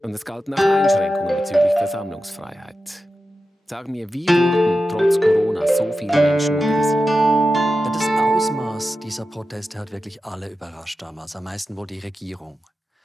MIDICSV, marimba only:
0, 0, Header, 1, 2, 480
1, 0, Start_track
1, 0, Tempo, 930233
1, 303, Time_signature, 4, 2, 24, 8
1, 5252, End_track
2, 0, Start_track
2, 0, Title_t, "Marimba"
2, 0, Program_c, 0, 12
2, 303, Note_on_c, 0, 67, 56
2, 427, Note_off_c, 0, 67, 0
2, 435, Note_on_c, 0, 74, 68
2, 667, Note_on_c, 0, 72, 64
2, 678, Note_off_c, 0, 74, 0
2, 790, Note_off_c, 0, 72, 0
2, 794, Note_on_c, 0, 74, 78
2, 910, Note_on_c, 0, 77, 67
2, 914, Note_off_c, 0, 74, 0
2, 1132, Note_off_c, 0, 77, 0
2, 2211, Note_on_c, 0, 65, 64
2, 2336, Note_on_c, 0, 69, 65
2, 2339, Note_off_c, 0, 65, 0
2, 2575, Note_on_c, 0, 67, 67
2, 2584, Note_off_c, 0, 69, 0
2, 2694, Note_on_c, 0, 69, 75
2, 2700, Note_off_c, 0, 67, 0
2, 2895, Note_on_c, 0, 74, 57
2, 2905, Note_off_c, 0, 69, 0
2, 2933, Note_off_c, 0, 74, 0
2, 2934, Note_on_c, 0, 72, 82
2, 3143, Note_on_c, 0, 77, 59
2, 3144, Note_off_c, 0, 72, 0
2, 3176, Note_off_c, 0, 77, 0
2, 3179, Note_on_c, 0, 74, 80
2, 5252, Note_off_c, 0, 74, 0
2, 5252, End_track
0, 0, End_of_file